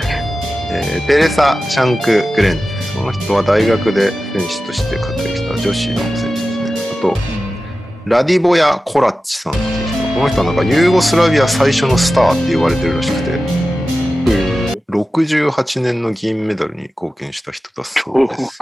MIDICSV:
0, 0, Header, 1, 6, 480
1, 0, Start_track
1, 0, Tempo, 791557
1, 15, Time_signature, 6, 3, 24, 8
1, 8938, End_track
2, 0, Start_track
2, 0, Title_t, "Lead electric guitar"
2, 0, Program_c, 0, 29
2, 27, Note_on_c, 0, 77, 90
2, 499, Note_off_c, 0, 77, 0
2, 501, Note_on_c, 0, 79, 97
2, 1210, Note_off_c, 0, 79, 0
2, 1212, Note_on_c, 0, 77, 75
2, 1460, Note_on_c, 0, 74, 84
2, 1461, Note_off_c, 0, 77, 0
2, 2168, Note_off_c, 0, 74, 0
2, 2175, Note_on_c, 0, 74, 85
2, 2904, Note_off_c, 0, 74, 0
2, 2907, Note_on_c, 0, 72, 84
2, 3147, Note_on_c, 0, 70, 71
2, 3149, Note_off_c, 0, 72, 0
2, 3388, Note_on_c, 0, 75, 90
2, 3390, Note_off_c, 0, 70, 0
2, 3625, Note_off_c, 0, 75, 0
2, 3627, Note_on_c, 0, 73, 77
2, 4320, Note_off_c, 0, 73, 0
2, 5786, Note_on_c, 0, 72, 91
2, 5984, Note_off_c, 0, 72, 0
2, 5987, Note_on_c, 0, 74, 60
2, 6023, Note_on_c, 0, 76, 90
2, 6026, Note_off_c, 0, 74, 0
2, 6246, Note_off_c, 0, 76, 0
2, 6261, Note_on_c, 0, 79, 98
2, 6501, Note_off_c, 0, 79, 0
2, 6504, Note_on_c, 0, 77, 95
2, 6743, Note_off_c, 0, 77, 0
2, 6745, Note_on_c, 0, 76, 83
2, 6984, Note_on_c, 0, 74, 74
2, 6991, Note_off_c, 0, 76, 0
2, 7171, Note_on_c, 0, 70, 54
2, 7186, Note_off_c, 0, 74, 0
2, 7218, Note_off_c, 0, 70, 0
2, 7220, Note_on_c, 0, 72, 83
2, 8392, Note_off_c, 0, 72, 0
2, 8673, Note_on_c, 0, 73, 95
2, 8906, Note_on_c, 0, 77, 91
2, 8910, Note_off_c, 0, 73, 0
2, 8938, Note_off_c, 0, 77, 0
2, 8938, End_track
3, 0, Start_track
3, 0, Title_t, "Steel-string acoustic guitar"
3, 0, Program_c, 1, 25
3, 16, Note_on_c, 1, 50, 65
3, 257, Note_on_c, 1, 62, 57
3, 483, Note_off_c, 1, 50, 0
3, 490, Note_on_c, 1, 50, 60
3, 740, Note_on_c, 1, 65, 54
3, 971, Note_off_c, 1, 62, 0
3, 978, Note_on_c, 1, 62, 59
3, 1214, Note_on_c, 1, 69, 60
3, 1452, Note_off_c, 1, 50, 0
3, 1454, Note_off_c, 1, 69, 0
3, 1455, Note_on_c, 1, 55, 62
3, 1456, Note_off_c, 1, 62, 0
3, 1457, Note_off_c, 1, 65, 0
3, 1699, Note_on_c, 1, 62, 60
3, 1933, Note_off_c, 1, 55, 0
3, 1941, Note_on_c, 1, 55, 61
3, 2179, Note_on_c, 1, 59, 60
3, 2409, Note_off_c, 1, 62, 0
3, 2416, Note_on_c, 1, 62, 64
3, 2651, Note_on_c, 1, 71, 66
3, 2888, Note_on_c, 1, 46, 64
3, 2894, Note_off_c, 1, 71, 0
3, 2897, Note_off_c, 1, 62, 0
3, 2898, Note_off_c, 1, 59, 0
3, 2899, Note_off_c, 1, 55, 0
3, 3130, Note_on_c, 1, 61, 61
3, 3367, Note_on_c, 1, 58, 65
3, 3612, Note_on_c, 1, 65, 60
3, 3852, Note_off_c, 1, 61, 0
3, 3859, Note_on_c, 1, 61, 59
3, 4095, Note_off_c, 1, 46, 0
3, 4097, Note_on_c, 1, 70, 70
3, 4334, Note_off_c, 1, 58, 0
3, 4337, Note_off_c, 1, 65, 0
3, 4339, Note_off_c, 1, 70, 0
3, 4340, Note_off_c, 1, 61, 0
3, 5781, Note_on_c, 1, 45, 68
3, 6017, Note_on_c, 1, 60, 65
3, 6256, Note_on_c, 1, 69, 70
3, 6737, Note_on_c, 1, 57, 61
3, 6977, Note_off_c, 1, 60, 0
3, 6981, Note_off_c, 1, 45, 0
3, 6984, Note_on_c, 1, 60, 65
3, 7218, Note_off_c, 1, 57, 0
3, 7218, Note_off_c, 1, 69, 0
3, 7221, Note_on_c, 1, 53, 68
3, 7223, Note_off_c, 1, 60, 0
3, 7458, Note_on_c, 1, 60, 60
3, 7700, Note_on_c, 1, 68, 81
3, 7935, Note_on_c, 1, 65, 64
3, 8165, Note_off_c, 1, 53, 0
3, 8173, Note_on_c, 1, 53, 56
3, 8402, Note_off_c, 1, 60, 0
3, 8409, Note_on_c, 1, 60, 64
3, 8652, Note_off_c, 1, 60, 0
3, 8653, Note_off_c, 1, 53, 0
3, 8653, Note_off_c, 1, 65, 0
3, 8655, Note_off_c, 1, 68, 0
3, 8938, End_track
4, 0, Start_track
4, 0, Title_t, "Distorted electric guitar"
4, 0, Program_c, 2, 30
4, 5779, Note_on_c, 2, 45, 93
4, 5785, Note_on_c, 2, 52, 81
4, 5793, Note_on_c, 2, 57, 88
4, 6486, Note_off_c, 2, 45, 0
4, 6490, Note_off_c, 2, 52, 0
4, 6493, Note_off_c, 2, 57, 0
4, 6499, Note_on_c, 2, 57, 78
4, 6505, Note_on_c, 2, 52, 67
4, 6512, Note_on_c, 2, 45, 63
4, 7206, Note_off_c, 2, 57, 0
4, 7209, Note_off_c, 2, 52, 0
4, 7210, Note_on_c, 2, 41, 80
4, 7212, Note_off_c, 2, 45, 0
4, 7221, Note_on_c, 2, 48, 79
4, 7227, Note_on_c, 2, 53, 94
4, 7920, Note_off_c, 2, 41, 0
4, 7925, Note_off_c, 2, 48, 0
4, 7928, Note_off_c, 2, 53, 0
4, 7931, Note_on_c, 2, 53, 75
4, 7939, Note_on_c, 2, 48, 68
4, 7948, Note_on_c, 2, 41, 58
4, 8637, Note_off_c, 2, 53, 0
4, 8640, Note_off_c, 2, 48, 0
4, 8642, Note_on_c, 2, 46, 86
4, 8646, Note_off_c, 2, 41, 0
4, 8650, Note_on_c, 2, 53, 92
4, 8656, Note_on_c, 2, 58, 93
4, 8938, Note_off_c, 2, 46, 0
4, 8938, Note_off_c, 2, 53, 0
4, 8938, Note_off_c, 2, 58, 0
4, 8938, End_track
5, 0, Start_track
5, 0, Title_t, "Picked electric bass"
5, 0, Program_c, 3, 34
5, 14, Note_on_c, 3, 38, 72
5, 870, Note_off_c, 3, 38, 0
5, 1457, Note_on_c, 3, 31, 84
5, 2313, Note_off_c, 3, 31, 0
5, 2897, Note_on_c, 3, 34, 78
5, 3755, Note_off_c, 3, 34, 0
5, 5779, Note_on_c, 3, 33, 88
5, 6209, Note_off_c, 3, 33, 0
5, 6258, Note_on_c, 3, 33, 86
5, 7115, Note_off_c, 3, 33, 0
5, 7217, Note_on_c, 3, 29, 82
5, 7646, Note_off_c, 3, 29, 0
5, 7698, Note_on_c, 3, 38, 84
5, 8551, Note_off_c, 3, 38, 0
5, 8654, Note_on_c, 3, 34, 84
5, 8938, Note_off_c, 3, 34, 0
5, 8938, End_track
6, 0, Start_track
6, 0, Title_t, "Drums"
6, 12, Note_on_c, 9, 42, 78
6, 15, Note_on_c, 9, 36, 105
6, 73, Note_off_c, 9, 42, 0
6, 76, Note_off_c, 9, 36, 0
6, 252, Note_on_c, 9, 42, 62
6, 312, Note_off_c, 9, 42, 0
6, 497, Note_on_c, 9, 42, 61
6, 558, Note_off_c, 9, 42, 0
6, 735, Note_on_c, 9, 38, 93
6, 735, Note_on_c, 9, 42, 78
6, 795, Note_off_c, 9, 42, 0
6, 796, Note_off_c, 9, 38, 0
6, 979, Note_on_c, 9, 42, 50
6, 1040, Note_off_c, 9, 42, 0
6, 1220, Note_on_c, 9, 42, 57
6, 1281, Note_off_c, 9, 42, 0
6, 1457, Note_on_c, 9, 36, 101
6, 1464, Note_on_c, 9, 42, 82
6, 1518, Note_off_c, 9, 36, 0
6, 1524, Note_off_c, 9, 42, 0
6, 1702, Note_on_c, 9, 42, 57
6, 1763, Note_off_c, 9, 42, 0
6, 1942, Note_on_c, 9, 42, 55
6, 2002, Note_off_c, 9, 42, 0
6, 2182, Note_on_c, 9, 38, 93
6, 2182, Note_on_c, 9, 42, 67
6, 2242, Note_off_c, 9, 42, 0
6, 2243, Note_off_c, 9, 38, 0
6, 2425, Note_on_c, 9, 42, 54
6, 2485, Note_off_c, 9, 42, 0
6, 2661, Note_on_c, 9, 42, 55
6, 2721, Note_off_c, 9, 42, 0
6, 2897, Note_on_c, 9, 36, 102
6, 2899, Note_on_c, 9, 42, 80
6, 2957, Note_off_c, 9, 36, 0
6, 2960, Note_off_c, 9, 42, 0
6, 3139, Note_on_c, 9, 42, 56
6, 3200, Note_off_c, 9, 42, 0
6, 3376, Note_on_c, 9, 42, 53
6, 3437, Note_off_c, 9, 42, 0
6, 3616, Note_on_c, 9, 42, 72
6, 3617, Note_on_c, 9, 38, 95
6, 3677, Note_off_c, 9, 38, 0
6, 3677, Note_off_c, 9, 42, 0
6, 3854, Note_on_c, 9, 42, 54
6, 3915, Note_off_c, 9, 42, 0
6, 4097, Note_on_c, 9, 42, 61
6, 4158, Note_off_c, 9, 42, 0
6, 4337, Note_on_c, 9, 36, 103
6, 4337, Note_on_c, 9, 49, 82
6, 4397, Note_off_c, 9, 49, 0
6, 4398, Note_off_c, 9, 36, 0
6, 5777, Note_on_c, 9, 49, 97
6, 5779, Note_on_c, 9, 36, 112
6, 5838, Note_off_c, 9, 49, 0
6, 5840, Note_off_c, 9, 36, 0
6, 6015, Note_on_c, 9, 42, 60
6, 6076, Note_off_c, 9, 42, 0
6, 6255, Note_on_c, 9, 42, 64
6, 6257, Note_on_c, 9, 36, 72
6, 6315, Note_off_c, 9, 42, 0
6, 6318, Note_off_c, 9, 36, 0
6, 6496, Note_on_c, 9, 38, 97
6, 6496, Note_on_c, 9, 42, 77
6, 6556, Note_off_c, 9, 42, 0
6, 6557, Note_off_c, 9, 38, 0
6, 6735, Note_on_c, 9, 42, 64
6, 6796, Note_off_c, 9, 42, 0
6, 6976, Note_on_c, 9, 42, 69
6, 7037, Note_off_c, 9, 42, 0
6, 7213, Note_on_c, 9, 42, 86
6, 7217, Note_on_c, 9, 36, 106
6, 7274, Note_off_c, 9, 42, 0
6, 7278, Note_off_c, 9, 36, 0
6, 7459, Note_on_c, 9, 42, 64
6, 7520, Note_off_c, 9, 42, 0
6, 7695, Note_on_c, 9, 42, 67
6, 7696, Note_on_c, 9, 36, 71
6, 7756, Note_off_c, 9, 42, 0
6, 7757, Note_off_c, 9, 36, 0
6, 7933, Note_on_c, 9, 38, 98
6, 7933, Note_on_c, 9, 42, 87
6, 7993, Note_off_c, 9, 42, 0
6, 7994, Note_off_c, 9, 38, 0
6, 8173, Note_on_c, 9, 42, 70
6, 8233, Note_off_c, 9, 42, 0
6, 8415, Note_on_c, 9, 42, 72
6, 8476, Note_off_c, 9, 42, 0
6, 8652, Note_on_c, 9, 36, 110
6, 8653, Note_on_c, 9, 42, 97
6, 8713, Note_off_c, 9, 36, 0
6, 8714, Note_off_c, 9, 42, 0
6, 8896, Note_on_c, 9, 42, 71
6, 8938, Note_off_c, 9, 42, 0
6, 8938, End_track
0, 0, End_of_file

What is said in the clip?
えーテレサ・シャンク・グレンツ。その人は大学で選手として活躍した女子の選手ですね。あと、うん。ラディボヤ・コラッチさんっていう人は、この人はなんかユーゴスラビア最初のスターって言われてるらしくて、えー、68年の銀メダルに貢献した人だそうです。